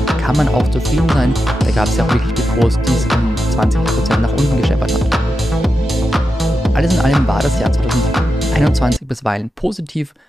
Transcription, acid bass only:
0.10 0.24 E3 loud
0.22 0.36 A2 loud
0.35 0.45 A3 medium
0.47 0.58 A2 medium
0.60 0.74 A2 medium
0.72 0.79 B2 loud
0.85 0.92 A2 medium
0.98 1.12 E3 loud
1.10 1.24 A2 loud
1.23 1.33 A3 medium
1.36 1.46 A2 medium
1.48 1.52 A2 medium
1.61 1.75 A2 medium
1.73 1.80 B2 loud
1.86 1.93 A2 medium
1.99 2.13 E3 loud
2.11 2.25 A2 loud
2.24 2.34 A3 medium
2.36 2.47 A2 medium
2.49 2.63 A2 medium
2.61 2.69 B2 loud
2.74 2.81 A2 medium
2.87 3.01 E3 loud
2.99 3.13 A2 loud
3.12 3.22 A3 medium
3.25 3.35 A2 medium
3.37 3.51 A2 medium
3.50 3.57 B2 loud
3.62 3.69 A2 medium
3.75 3.89 E3 loud
3.88 4.02 A2 loud
4.00 4.11 A3 medium
4.13 4.23 A2 medium
4.26 4.39 A2 medium
4.38 4.45 B2 loud
4.51 4.58 A2 medium
4.63 4.77 E3 loud
4.76 4.90 A2 loud
4.89 4.99 A3 medium
5.01 5.12 A2 medium
5.14 5.28 A2 medium
5.26 5.33 B2 loud
5.39 5.46 A2 medium
5.52 5.66 E3 loud
5.64 5.78 A2 loud
5.77 5.87 A3 medium
5.90 6.00 A2 medium
6.02 6.16 A2 medium
6.15 6.22 B2 loud
6.27 6.34 A2 medium
6.40 6.54 E3 loud
6.53 6.67 A2 loud
6.65 6.76 A3 medium
6.78 6.88 A2 medium
6.90 7.04 A2 medium
7.03 7.10 B2 loud
7.15 7.22 A2 medium
7.28 7.42 E3 loud
7.41 7.55 A2 loud
7.53 7.64 A3 medium
7.66 7.76 A2 medium
7.79 7.93 A2 medium
7.91 7.98 B2 loud
8.04 8.11 A2 medium
8.16 8.30 E3 loud
8.29 8.43 A2 medium
8.41 8.52 A3 medium
8.54 8.64 A2 medium
8.67 8.81 A2 medium
8.79 8.93 B2 loud
8.92 8.96 A2 medium

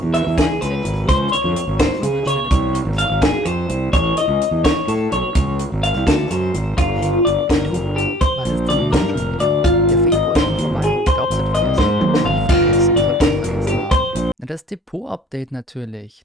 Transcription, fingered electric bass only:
0.03 0.22 E2 medium
0.27 0.45 E2 medium
0.62 0.81 C#2 medium
0.85 1.04 G#1 medium
1.08 1.28 C#2 medium
1.44 1.54 F2 medium
1.68 1.87 G#1 medium
2.03 2.22 C#3 medium
2.26 2.36 C#3 medium
2.50 2.79 C2 medium
2.85 3.05 G#1 medium
3.10 3.29 G#1 medium
3.46 3.65 F2 medium
3.69 3.88 C2 medium
3.93 4.12 A1 medium
4.28 4.38 C#2 medium
4.51 4.71 E2 medium
4.87 5.07 A2 medium
5.12 5.21 B1 medium
5.35 5.64 C#2 medium
5.72 5.91 G#1 medium
5.95 6.04 C2 medium
6.07 6.26 D2 medium
6.31 6.50 F#2 medium
6.54 6.74 G#1 medium
6.78 7.16 G1 medium
7.26 7.36 G1 medium
7.50 7.69 G1 medium
7.73 7.85 F1 medium
7.85 8.04 G1 medium
8.45 8.80 A#1 medium
8.80 8.90 D2 medium
8.93 9.12 G2 medium
9.15 9.35 F1 medium
9.40 9.59 D2 medium
9.64 10.03 G#1 medium
10.12 10.21 G#1 medium
10.35 10.54 G#1 medium
10.58 10.72 D#2 medium
10.71 10.90 G#1 medium
11.30 11.65 G#1 medium
11.65 11.75 C2 medium
11.78 11.97 G#2 medium
12.01 12.20 D#2 medium
12.25 12.44 G#1 medium
12.49 12.88 G1 medium
12.96 13.06 G1 medium
13.20 13.40 G1 medium
13.43 13.55 F1 medium
13.55 13.75 G1 medium
14.15 14.32 A#1 medium

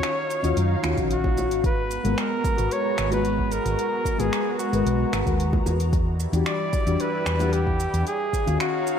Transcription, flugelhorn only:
0.00 0.80 C#5 loud
1.13 1.61 F#4 medium
1.66 2.21 B4 medium
2.20 2.74 A#4 medium
2.73 3.12 C#5 loud
3.13 3.54 B4 loud
3.53 4.21 A#4 medium
4.19 4.59 G#4 medium
4.59 5.62 F#4 medium
6.47 7.02 D5 medium
7.01 7.55 B4 medium
7.53 8.07 G4 medium
8.07 8.57 G#4 loud
8.61 8.99 F#4 medium

